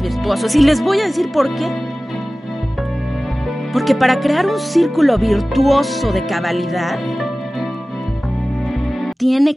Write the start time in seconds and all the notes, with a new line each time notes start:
Already playing: A1
0.03 C3 G3 A3 B3 E4
0.58 A1
1.40 C3 G3 A3 B3 E4
2.09 C3 G3 A3 B3 E4
2.42 C3 G3 A3 B3 E4
2.63 A1
2.77 B1 D3 F#3 A3 B3 D4 C#5
3.31 B1
3.46 B4
3.80 A4
4.14 C#5
4.48 D5
4.82 B4
5.16 A1 C3 G3 A3 B3 E4
5.49 B2 C3 G3 A3 E4 C5
6.03 A1
6.86 B2 C3 G3 A3 E4
7.20 D5
7.54 C3 G3 A3 B3 E4
7.88 C3 G3 A3 B3 E4
8.08 A1
8.22 B1 F#3 A3 B3 C#4 D4
8.76 B1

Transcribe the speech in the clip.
virtuosos. Y les voy a decir por qué. Porque para crear un círculo virtuoso de cabalidad, tiene